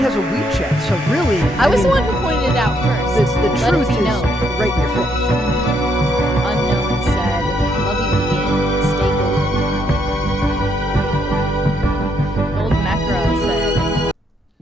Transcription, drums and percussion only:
0.53 taiko medium
0.71 taiko mid medium
0.88 taiko low-mid medium
1.06 taiko mid medium
1.24 taiko low medium
1.42 taiko medium
1.94 taiko medium
2.47 taiko medium
2.65 taiko mid soft
3.18 taiko mid medium
3.36 taiko medium
3.71 taiko mid soft
4.24 taiko loud
4.77 taiko medium
5.30 taiko medium
5.48 taiko mid soft
6.01 taiko mid medium
6.19 taiko medium
6.54 taiko mid soft
7.07 taiko medium
7.60 taiko medium
8.13 taiko medium
8.30 taiko mid soft
8.83 taiko mid medium
9.01 taiko medium
9.36 taiko mid medium
9.89 taiko loud
10.42 taiko medium
10.95 taiko medium
11.13 taiko mid soft
11.65 taiko mid medium
11.83 taiko medium
12.18 taiko mid soft
12.71 taiko loud
13.24 taiko medium
13.77 taiko medium
13.95 taiko mid medium

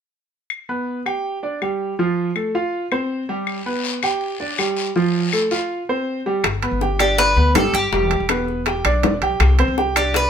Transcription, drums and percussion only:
0.50 claves medium
1.06 claves medium
1.62 claves medium
2.36 claves medium
2.92 claves medium
3.47 long guiro medium
3.47 claves medium
3.84 short guiro medium
4.03 short guiro medium
4.03 claves medium
4.21 long guiro medium
4.58 short guiro medium
4.58 claves medium
4.77 short guiro medium
4.96 long guiro medium
5.33 short guiro medium
5.33 claves medium
5.51 short guiro medium
6.44 high bongo medium
6.44 high timbale medium
6.44 claves medium
6.62 high bongo soft
6.62 high timbale medium
6.81 high bongo medium
6.99 high bongo soft
6.99 high timbale medium
6.99 claves medium
7.18 high bongo medium
7.18 high timbale medium
7.37 high bongo soft
7.55 high bongo soft
7.55 low bongo medium
7.55 high timbale medium
7.55 low timbale medium
7.55 claves medium
7.74 high timbale medium
7.93 high bongo medium
8.11 high bongo soft
8.11 high timbale medium
8.29 high bongo medium
8.29 high timbale medium
8.29 claves medium
8.48 high bongo soft
8.66 high bongo medium
8.66 high timbale medium
8.85 high bongo soft
8.85 high timbale medium
8.85 claves medium
9.03 high bongo soft
9.03 low bongo medium
9.03 high timbale medium
9.03 low timbale medium
9.22 high timbale medium
9.40 high bongo medium
9.40 high timbale medium
9.40 claves medium
9.59 high bongo soft
9.59 high timbale medium
9.78 high bongo soft
9.96 high bongo soft
9.96 high timbale medium
9.96 claves medium
10.14 high bongo medium
10.14 high timbale medium

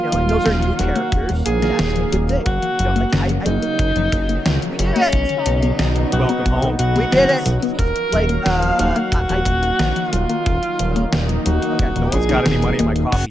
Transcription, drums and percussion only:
0.12 closed hi-hat medium
0.29 closed hi-hat soft
0.46 snare loud
0.46 closed hi-hat medium
0.62 closed hi-hat soft
0.79 closed hi-hat medium
0.96 closed hi-hat soft
1.12 kick loud
1.12 closed hi-hat medium
1.29 closed hi-hat soft
1.46 closed hi-hat medium
1.62 snare soft
1.62 closed hi-hat soft
1.79 snare loud
1.79 closed hi-hat medium
1.96 closed hi-hat soft
2.12 closed hi-hat medium
2.29 closed hi-hat soft
2.46 kick loud
2.46 closed hi-hat medium
2.62 closed hi-hat soft
2.79 closed hi-hat medium
2.96 closed hi-hat soft
3.13 snare loud
3.13 closed hi-hat medium
3.29 closed hi-hat soft
3.46 closed hi-hat medium
3.62 closed hi-hat soft
3.79 kick loud
3.79 closed hi-hat medium
3.96 closed hi-hat soft
4.12 kick medium
4.12 closed hi-hat medium
4.29 closed hi-hat soft
4.46 snare loud
4.46 closed hi-hat medium
4.62 closed hi-hat soft
4.79 closed hi-hat medium
4.96 closed hi-hat soft
5.12 kick loud
5.12 closed hi-hat medium
5.29 closed hi-hat soft
5.46 closed hi-hat medium
5.62 closed hi-hat soft
5.79 snare loud
5.79 closed hi-hat medium
5.96 closed hi-hat soft
6.12 closed hi-hat medium
6.29 closed hi-hat soft
6.46 kick loud
6.46 closed hi-hat medium
6.62 closed hi-hat soft
6.79 closed hi-hat medium
6.96 snare soft
6.96 closed hi-hat soft
7.12 snare loud
7.12 closed hi-hat medium
7.29 closed hi-hat soft
7.46 closed hi-hat medium
7.62 closed hi-hat soft
7.79 kick loud
7.79 closed hi-hat medium
7.96 closed hi-hat soft
8.12 closed hi-hat medium
8.29 closed hi-hat soft
8.46 snare loud
8.46 closed hi-hat medium
8.62 closed hi-hat soft
8.79 closed hi-hat medium
8.96 closed hi-hat soft
9.12 kick loud
9.12 closed hi-hat medium
9.29 closed hi-hat soft
9.45 kick medium
9.45 closed hi-hat medium
9.63 closed hi-hat soft
9.79 snare loud
9.79 closed hi-hat medium
9.96 closed hi-hat soft
10.13 closed hi-hat medium
10.29 closed hi-hat soft
10.46 kick loud
10.46 closed hi-hat medium
10.63 closed hi-hat soft
10.79 closed hi-hat medium
10.96 closed hi-hat soft
11.13 snare loud
11.13 closed hi-hat medium
11.29 closed hi-hat soft
11.46 closed hi-hat medium
11.62 closed hi-hat soft
11.79 kick loud
11.79 closed hi-hat medium
11.96 closed hi-hat soft
12.12 kick soft
12.12 closed hi-hat medium
12.29 snare soft
12.29 closed hi-hat soft
12.46 snare loud
12.46 closed hi-hat medium
12.62 closed hi-hat soft
12.79 closed hi-hat medium
12.96 closed hi-hat soft
13.12 kick loud
13.12 closed hi-hat medium
13.12 crash medium

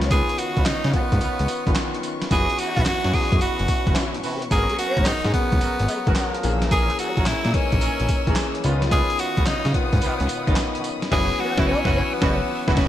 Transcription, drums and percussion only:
0.02 snare medium
0.02 closed hi-hat medium
0.11 kick loud
0.11 closed hi-hat medium
0.11 tambourine medium
0.29 closed hi-hat medium
0.38 closed hi-hat medium
0.38 tambourine medium
0.57 kick medium
0.57 closed hi-hat soft
0.66 snare loud
0.66 clap medium
0.66 closed hi-hat medium
0.66 tambourine loud
0.84 snare medium
0.84 closed hi-hat soft
0.93 kick medium
0.93 closed hi-hat medium
1.12 kick medium
1.12 closed hi-hat medium
1.21 closed hi-hat medium
1.21 tambourine medium
1.39 closed hi-hat medium
1.48 closed hi-hat medium
1.48 tambourine medium
1.67 kick loud
1.67 closed hi-hat soft
1.75 snare loud
1.75 clap medium
1.75 closed hi-hat medium
1.75 tambourine medium
1.94 closed hi-hat medium
2.03 closed hi-hat medium
2.03 tambourine medium
2.22 snare medium
2.22 closed hi-hat medium
2.31 kick loud
2.31 closed hi-hat medium
2.31 tambourine medium
2.50 closed hi-hat medium
2.58 closed hi-hat medium
2.58 tambourine medium
2.77 kick medium
2.77 closed hi-hat soft
2.85 snare loud
2.85 clap medium
2.85 closed hi-hat medium
2.85 tambourine medium
3.04 snare medium
3.04 closed hi-hat soft
3.14 kick medium
3.14 open hi-hat medium
3.32 kick loud
3.32 closed hi-hat medium
3.41 closed hi-hat medium
3.41 tambourine medium
3.59 closed hi-hat medium
3.68 kick medium
3.68 closed hi-hat medium
3.68 tambourine medium
3.87 kick loud
3.87 closed hi-hat soft
3.95 snare loud
3.95 clap medium
3.95 closed hi-hat medium
3.95 tambourine medium
4.14 closed hi-hat medium
4.23 open hi-hat medium
4.23 tambourine medium
4.42 closed hi-hat medium
4.51 kick loud
4.51 closed hi-hat medium
4.51 tambourine medium
4.69 closed hi-hat medium
4.79 closed hi-hat medium
4.79 tambourine medium
4.97 kick medium
4.97 closed hi-hat medium
5.06 snare loud
5.06 clap loud
5.06 closed hi-hat medium
5.06 tambourine loud
5.24 snare medium
5.24 closed hi-hat soft
5.34 kick medium
5.34 closed hi-hat medium
5.52 kick loud
5.52 closed hi-hat soft
5.61 closed hi-hat medium
5.61 tambourine medium
5.79 closed hi-hat medium
5.88 closed hi-hat medium
5.88 tambourine medium
6.07 kick loud
6.07 closed hi-hat soft
6.15 snare loud
6.15 clap medium
6.15 closed hi-hat medium
6.15 tambourine loud
6.34 closed hi-hat medium
6.43 closed hi-hat medium
6.43 tambourine medium
6.62 snare medium
6.62 closed hi-hat medium
6.71 kick loud
6.71 closed hi-hat medium
6.71 tambourine medium
6.90 closed hi-hat medium
6.99 closed hi-hat medium
6.99 tambourine medium
7.17 kick medium
7.17 closed hi-hat soft
7.26 snare loud
7.26 clap medium
7.26 closed hi-hat medium
7.26 tambourine medium
7.45 snare medium
7.45 closed hi-hat soft
7.54 kick medium
7.54 closed hi-hat medium
7.72 kick medium
7.72 closed hi-hat medium
7.81 closed hi-hat medium
7.81 tambourine medium
8.00 closed hi-hat medium
8.09 kick medium
8.09 closed hi-hat medium
8.09 tambourine medium
8.27 kick loud
8.27 closed hi-hat soft
8.36 snare loud
8.36 clap loud
8.36 closed hi-hat medium
8.36 tambourine medium
8.55 closed hi-hat medium
8.64 closed hi-hat medium
8.64 tambourine medium
8.82 snare medium
8.82 closed hi-hat medium
8.91 kick loud
8.91 closed hi-hat medium
8.91 tambourine medium
9.10 closed hi-hat medium
9.19 closed hi-hat medium
9.19 tambourine medium
9.37 kick medium
9.37 closed hi-hat soft
9.46 snare loud
9.46 clap medium
9.46 closed hi-hat medium
9.46 tambourine medium
9.65 snare medium
9.65 closed hi-hat soft
9.74 kick medium
9.74 closed hi-hat medium
9.93 kick loud
9.93 closed hi-hat medium
10.02 closed hi-hat medium
10.02 tambourine medium
10.20 closed hi-hat medium
10.29 closed hi-hat medium
10.29 tambourine medium
10.47 kick loud
10.47 closed hi-hat soft
10.56 snare loud
10.56 clap loud
10.56 closed hi-hat medium
10.56 tambourine medium
10.75 closed hi-hat medium
10.84 closed hi-hat medium
10.84 tambourine medium
11.02 snare medium
11.02 closed hi-hat medium
11.12 kick loud
11.12 snare loud
11.12 crash medium
11.58 kick loud
11.58 snare loud
11.85 kick loud
11.85 snare loud
12.22 kick loud
12.22 snare loud
12.68 kick loud
12.68 snare loud
12.77 kick loud
12.77 snare loud
12.77 crash medium

